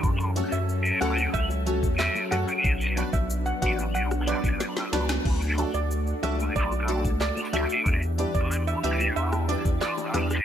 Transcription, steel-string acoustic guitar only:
X:1
M:4/4
L:1/8
Q:1/4=92
K:Bm
V:1 name="Steel-string acoustic guitar"
z [CFAc] z [CFAc] z [CFAc] z [CFAc] | z [DFBd] z [DFBd] z [DFBd] z [DFBd] | z [DFAd] z [DFAd] z [DFAd] z [DFAd] | z [DGBd] z [DGBd] z [DGBd] z [DGBd] |]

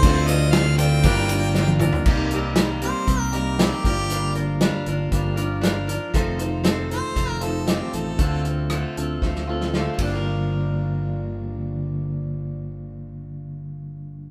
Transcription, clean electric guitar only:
X:1
M:4/4
L:1/8
Q:1/4=117
K:Gm
V:1 name="Clean electric guitar"
[D,F,CDA]4 [G,,D,F,B,DG]4 | [C,G,B,EG]4- [C,G,B,EG] [C,G,B,EG] [C,G,B,EG] [G,,D,F,B,DG]- | [G,,D,F,B,DG]4 [G,,D,F,B,DG] [G,,D,F,B,DG]2 z | [F,,C,E,A,CF]4- [F,,C,E,A,CF] [F,,C,E,A,CF] [F,,C,E,A,CF]2 |
[D,A,CF]4- [D,A,CF] [D,A,CF] [D,A,CF] [G,,D,F,B,DG]- | [G,,D,F,B,DG]8- | [G,,D,F,B,DG]8 |]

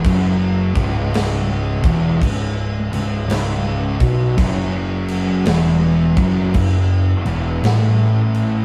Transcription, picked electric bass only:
X:1
M:4/4
L:1/8
Q:"Swing" 1/4=55
K:C#m
V:1 name="Picked electric bass" clef=bass
F,,, C,,,2 E,,, C,,, C,,, C,,, B,,, | F,,,2 E,,, F,,, F,,, E,,, A,,,2 |]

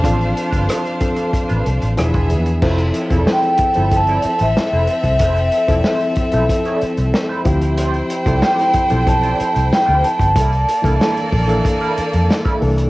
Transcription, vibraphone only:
X:1
M:4/4
L:1/16
Q:1/4=93
K:Flyd
V:1 name="Vibraphone"
a12 z4 | z4 g4 a3 e3 e2- | e8- e2 z6 | z4 g4 a4 g2 a2- |
a12 z4 |]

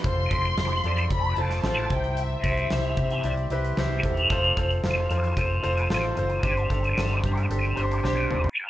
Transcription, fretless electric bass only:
X:1
M:4/4
L:1/8
Q:1/4=113
K:C
V:1 name="Fretless electric bass" clef=bass
F,,, F,,, F,,, F,, F,,, F,,, A,,, C,,- | C,, C,, C,, C, C,, C,, C,, E,,, | F,,, F,,, F,,, F,, F,,, F,,, A,,, ^F,,, | G,,, G,,, G,,, G,, G,,, G,,, B,,, E,,, |]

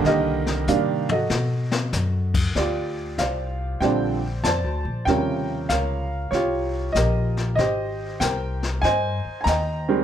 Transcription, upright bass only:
X:1
M:4/4
L:1/8
Q:"Swing" 1/4=96
K:Bb
V:1 name="Upright bass" clef=bass
C,,2 C,2 =B,,2 ^F,,2 | D,,2 C,,2 B,,,2 (3F,, D,, B,,, | E,,2 _D,,2 C,,2 B,,,2 | _A,,,2 C,,2 G,, z E,,2 |]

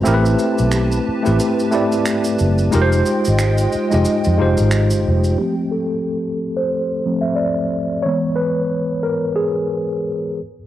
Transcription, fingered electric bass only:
X:1
M:4/4
L:1/16
Q:"Swing 16ths" 1/4=90
K:F
V:1 name="Fingered electric bass" clef=bass
A,,,2 z =B,,,3 z A,,, z6 ^F,,,2 | F,,,2 z _A,,,3 z F,,, z F,, F,,, A,,,2 G,,, F,,,2 | z16 | z16 |]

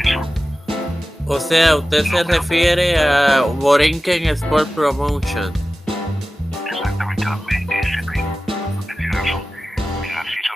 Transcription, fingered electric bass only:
X:1
M:4/4
L:1/16
Q:"Swing 16ths" 1/4=92
K:Dmix
V:1 name="Fingered electric bass" clef=bass
D,,2 D,, z2 E,, z D,, z2 E,,2 =F,, z ^D,, z | D,,2 D,, z2 E,, z C,, z2 A,,,2 z2 C,, =F,, | E,,2 E,, z2 G,, z E,, z2 G,,2 ^G,, z =F,, z | E,,2 E,, z2 G,, z E,, E,,,2 z2 E,,,2 z2 |]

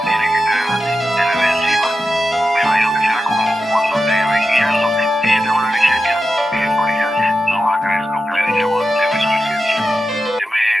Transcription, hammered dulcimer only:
X:1
M:2/4
L:1/16
Q:1/4=92
K:none
V:1 name="Hammered dulcimer"
[B,E^G]2 z [B,EG] z2 [B,EB] z | [B,E^G]2 z [B,EB] z2 [B,EG] z | [DFA]2 z [DFA] z2 [DFA] z | [DFA]2 z [DFA] z2 [DFA] z |
[CEA]2 z [CEA] z2 [CEA] z | [DFA]2 z [DFA] z2 [DFA] z | [DFA]2 z [DFc] z2 [DFA] z | [DFA]2 z [DFA] z2 [DFA] z |]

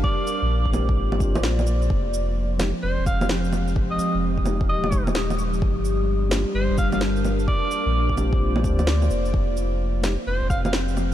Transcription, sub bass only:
X:1
M:4/4
L:1/16
Q:"Swing 16ths" 1/4=129
K:Fdor
V:1 name="Sub bass" clef=bass
z3 B,,,4- B,,, A,,,4 B,,,4 | F,,,6- F,,, z F,,, F,,,6- F,,,- | F,,,2 z F,,,4- F,,, E,,,8 | G,,,6- G,,, z G,,, G,,,6- G,,, |
z3 B,,,6- B,,, D,,4 F,,,2 | F,,,6- F,,, z F,,, F,,,6- F,,, |]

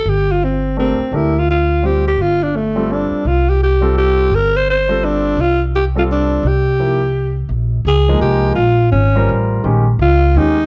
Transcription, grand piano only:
X:1
M:3/4
L:1/8
Q:"Swing" 1/4=169
K:Cmix
V:1 name="Grand piano"
z4 [A,DGB] z | [A,DGB] z3 [G,CFc] z | z3 [G,CFA]3 | z3 [G,CFA]3 |
z3 [G,CFA]3 | z3 [G,CFA]3 | z2 [F,B,EG] z3 | [K:Bbdor] z3 [F,A,B,E]3 |
z3 [G,FBc]3 | [E,A,DG] z3 [E,A,DG] z |]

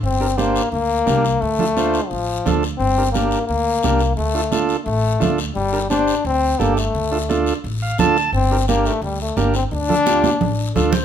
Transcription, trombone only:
X:1
M:4/4
L:1/8
Q:1/4=174
K:Gdor
V:1 name="Trombone"
C2 B,2 B,4 | A,4 F,3 z | C2 B,2 B,4 | A,2 z2 A,3 z |
G,2 D2 C2 B, A,- | A,3 z4 z | C2 B, A, G, A, B, C | D6 z2 |]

